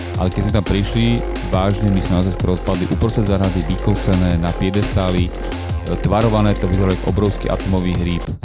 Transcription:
Already playing: wobble bass F2, ambient pad F4 C5 G5 G#5
0.06 snare, shaker
0.14 kick, open hi-hat, ride
0.23 shaker
0.32 wobble bass F1, closed hi-hat, ride, shaker
0.49 kick, closed hi-hat, ride
0.58 ride, shaker
0.66 wobble bass G1, snare, closed hi-hat, ride, shaker
0.84 open hi-hat, ride
0.92 snare, shaker
1.01 closed hi-hat, ride, shaker
1.18 closed hi-hat, ride
1.36 snare, closed hi-hat, ride, shaker
1.44 ride, shaker
1.53 wobble bass F1, kick, open hi-hat, ride
1.62 shaker
1.70 closed hi-hat, ride, shaker
1.88 wobble bass G1, closed hi-hat, ride
1.96 snare, shaker
2.05 snare, closed hi-hat, ride, shaker
2.14 kick, snare
2.22 open hi-hat, ride
2.31 shaker
2.40 wobble bass F1, kick, closed hi-hat, ride, shaker
2.48 ride
2.57 closed hi-hat, ride
2.66 snare
2.74 wobble bass F2, snare, closed hi-hat, ride, shaker
2.83 snare, shaker
2.92 kick, open hi-hat, ride
3.00 shaker
3.09 wobble bass F1, closed hi-hat, ride, shaker
3.26 kick, closed hi-hat, ride
3.35 ride, shaker
3.44 wobble bass G1, snare, closed hi-hat, ride, shaker
3.61 open hi-hat, ride
3.70 snare, shaker
3.78 closed hi-hat, ride, shaker
3.96 snare, closed hi-hat, ride
4.13 snare, closed hi-hat, ride, shaker
4.22 ride, shaker
4.30 wobble bass F1, kick, open hi-hat, ride
4.39 shaker
4.48 snare, closed hi-hat, ride, shaker
4.65 closed hi-hat, ride, shaker
4.74 snare, ride, shaker
4.82 wobble bass F1, snare, closed hi-hat, shaker
4.91 kick, ride
5.00 snare, open hi-hat, ride
5.08 snare, ride, shaker
5.17 wobble bass F1, ambient pad C6, kick, closed hi-hat, ride, shaker
5.26 ride
5.35 closed hi-hat, ride
5.43 snare
5.52 wobble bass F2, snare, closed hi-hat, ride, shaker
5.60 snare, shaker
5.69 kick, open hi-hat, ride
5.78 shaker
5.86 wobble bass F1, closed hi-hat, ride, shaker
6.04 kick, closed hi-hat, ride
6.12 ride, shaker
6.21 wobble bass G1, snare, closed hi-hat, ride, shaker
6.38 open hi-hat, ride
6.47 snare, shaker
6.56 closed hi-hat, ride, shaker
6.73 closed hi-hat, ride
6.91 snare, closed hi-hat, ride, shaker
6.99 ride, shaker
7.08 wobble bass F1, kick, open hi-hat, ride
7.17 shaker
7.25 closed hi-hat, ride, shaker
7.43 wobble bass G1, closed hi-hat, ride
7.51 snare, shaker
7.60 snare, closed hi-hat, ride, shaker
7.69 kick, snare
7.77 open hi-hat, ride
7.86 shaker
7.95 wobble bass F1, kick, closed hi-hat, ride, shaker
8.03 ride
8.12 closed hi-hat, ride
8.21 snare

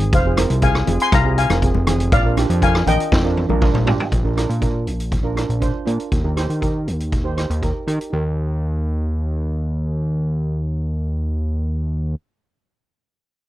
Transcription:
Already playing: analog synth bass G#1, steel pan C4 D#4 G#4
0.00 closed hi-hat
0.13 analog synth bass F1, steel pan C5 F5, kick, closed hi-hat
0.25 steel pan C4 F4 G#4
0.37 steel pan C4 F4 A#4, cross-stick, closed hi-hat, high conga
0.50 analog synth bass C2, closed hi-hat
0.62 steel pan C4 F4 G#4 F5 G#5, kick, closed hi-hat
0.75 cross-stick
0.87 analog synth bass F1, steel pan C4 F4 G#4, closed hi-hat, low conga
1.00 steel pan G#5 C6, closed hi-hat
1.12 analog synth bass C2, steel pan F5 A#5, kick, cross-stick, closed hi-hat, high conga
1.24 steel pan C4 F4 G#4
1.38 steel pan F5 G#5, closed hi-hat
1.50 analog synth bass F1, steel pan C4 F4 A#4, cross-stick, closed hi-hat, high conga, low conga
1.62 steel pan C4 F4 G#4, kick, closed hi-hat
1.74 analog synth bass F1, high conga
1.87 steel pan C4 F4 G#4, cross-stick, closed hi-hat, low conga
2.00 closed hi-hat
2.12 analog synth bass A#1, steel pan D5 F5, kick, closed hi-hat
2.24 steel pan D4 F4 A#4
2.37 steel pan D4 F4 G4, cross-stick, closed hi-hat, high conga
2.50 analog synth bass F2, closed hi-hat
2.61 steel pan D4 F4 A#4 F5 G#5, kick, closed hi-hat
2.75 cross-stick
2.86 analog synth bass A#1, steel pan D4 F4 A#4 D#5 G5, closed hi-hat, low conga
3.00 closed hi-hat
3.12 analog synth bass F2, kick, snare, high conga
3.24 steel pan D4 F4 A#4
3.37 high tom
3.49 analog synth bass A#1, steel pan D4 F4 A#4, high conga, low conga
3.61 steel pan D4 F4 A#4, kick, mid tom
3.74 analog synth bass A#1, mid tom, high conga
3.85 steel pan D4 F4 G4, floor tom
4.00 floor tom
4.12 analog synth bass A#1, kick, closed hi-hat
4.24 analog synth bass A#1, steel pan D4 F4 A#4
4.36 steel pan D4 F4 A#4, cross-stick, closed hi-hat
4.49 analog synth bass A#2, closed hi-hat
4.61 steel pan D4 F4 A#4, kick, closed hi-hat
4.87 analog synth bass A#1, closed hi-hat
5.00 closed hi-hat
5.12 kick, closed hi-hat
5.23 steel pan D4 F4 A#4
5.36 steel pan D4 F4 A#4, cross-stick, closed hi-hat
5.49 analog synth bass A#1, closed hi-hat
5.60 steel pan D4 F4 C5, kick, closed hi-hat
5.85 analog synth bass A#2, steel pan D4 F4 A#4, closed hi-hat
6.00 closed hi-hat
6.12 analog synth bass D#2, kick, closed hi-hat
6.23 analog synth bass D#2, steel pan D#4 G4 A#4
6.36 steel pan D#4 G4 C5, cross-stick, closed hi-hat
6.50 analog synth bass D#3, closed hi-hat
6.61 steel pan D#4 G4 A#4, kick, closed hi-hat
6.87 analog synth bass D#2, closed hi-hat
7.00 closed hi-hat
7.12 kick, closed hi-hat
7.24 steel pan D#4 G4 C5
7.36 steel pan D#4 G4 C5, cross-stick, closed hi-hat
7.50 analog synth bass D#2, closed hi-hat
7.62 steel pan D#4 G4 A#4, kick, closed hi-hat
7.87 analog synth bass D#3, steel pan D#4 G4 A#4, closed hi-hat
8.01 closed hi-hat
8.10 analog synth bass D#2, steel pan D#4 G4
8.15 steel pan A#4

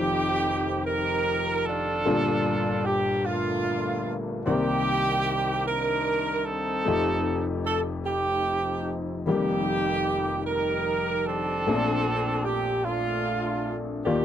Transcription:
Already playing: upright piano F1 F2 D#3 F4 G4 C5, horn section C4 D#4 G4
0.86 horn section D#4 G4 A#4
1.66 horn section D4 F4 A4
2.05 upright piano G1 G2 A#2 F4 G4 A4
2.86 horn section G4
3.25 horn section A3 A#3 F4
4.46 upright piano C2 C3 D#3 A#3 C4 D5, horn section A#3 D#4 G4
5.66 horn section D4 D#4 A#4
6.45 horn section C4 D#4 A4
6.85 upright piano F1 F2 A3 D#4 F4 G4
7.66 horn section A4
8.06 horn section C4 D#4 G4
9.26 upright piano F1 F2 D#3 G3 A#3 G4, horn section A#3 D#4 G4
10.47 horn section D#4 G4 A#4
11.26 horn section C4 D4 A4
11.67 upright piano A#1 A#2 A3 C4 C#4 A4
11.75 upright piano D4
12.45 horn section G4
12.85 horn section A3 D4 F4
14.05 upright piano D#2 D#3 A#3 F4 G4 D5, horn section A#3 D4 G4

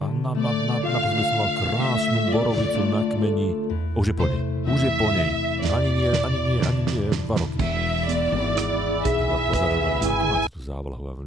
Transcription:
Already playing: tine electric piano D3, steel-string acoustic guitar D3 D4
0.35 steel-string acoustic guitar A3, tine electric piano A3
0.40 violin section D5
0.83 steel-string acoustic guitar A3 D4 F4, tine electric piano F4, violin section F5
1.79 steel-string acoustic guitar A3, tine electric piano A3, violin section E5
2.26 steel-string acoustic guitar F4, tine electric piano F4, violin section D5
2.74 steel-string acoustic guitar A3 D4 F4, tine electric piano A3
3.24 tine electric piano A4
3.70 tine electric piano E2, steel-string acoustic guitar E3
4.18 tine electric piano C3, steel-string acoustic guitar A3, violin section C5
4.66 tine electric piano E3, steel-string acoustic guitar A3 C4 E4, violin section E5
5.63 steel-string acoustic guitar E2, tine electric piano E2, violin section D5, snare
6.12 tine electric piano B2, steel-string acoustic guitar E4, snare
6.60 tine electric piano D3, steel-string acoustic guitar G#3 D4 E4, snare
6.87 snare
7.12 snare
7.36 snare
7.59 fretless electric bass E1, steel-string acoustic guitar E2 E4, tine electric piano E3, analog synth pad G#4 E5 B5 E6, violin section E5, kick, crash
8.08 steel-string acoustic guitar G#3 B3 E4, tine electric piano B3, violin section D5, closed hi-hat
8.32 fretless electric bass G#1
8.56 steel-string acoustic guitar B3, tine electric piano E4, cross-stick, closed hi-hat
9.04 fretless electric bass B1, tine electric piano G#4, violin section E5, kick, closed hi-hat
9.53 steel-string acoustic guitar G#3 B3 E4, tine electric piano B4, kick, closed hi-hat
10.01 fretless electric bass G#1, tine electric piano E4, violin section G#5, closed hi-hat

